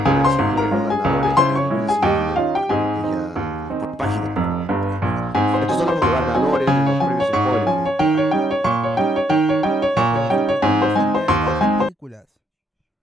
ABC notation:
X:1
M:2/4
L:1/16
Q:"Swing 16ths" 1/4=91
K:Ab
V:1 name="Upright piano"
[Aa] [cc']2 [Bb]2 [Aa]2 [Aa] | [cc'] [dd']2 [Aa] [Geg]2 [Ff] [Gg] | [Aea]8- | [Aea]6 z2 |
a c a c c' c a c | a d a d d' d a d | g d g d d' d g d | g d g d d' d g d |
a c a c c' c a c |]
V:2 name="Upright piano" clef=bass
[D,,D,]2 [A,,,A,,]2 [A,DF]2 [D,,D,]2 | [D,_F]2 [A,DF]2 [E,,G,]2 [E,DE]2 | [A,,C]2 [E,CE]2 E,,2 [E,CE]2 | [A,,,A,,]2 [F,,,F,,]2 [G,,,G,,]2 [B,,,B,,]2 |
[A,,C]2 [_G,CE]2 E,,2 [G,CE]2 | D,2 [F,D]2 A,,2 [F,D]2 | E,2 [G,DE]2 B,,2 [G,DE]2 | E,2 [G,DE]2 B,,2 [G,DE]2 |
[A,,C]2 [A,CE]2 E,,2 [A,CE]2 |]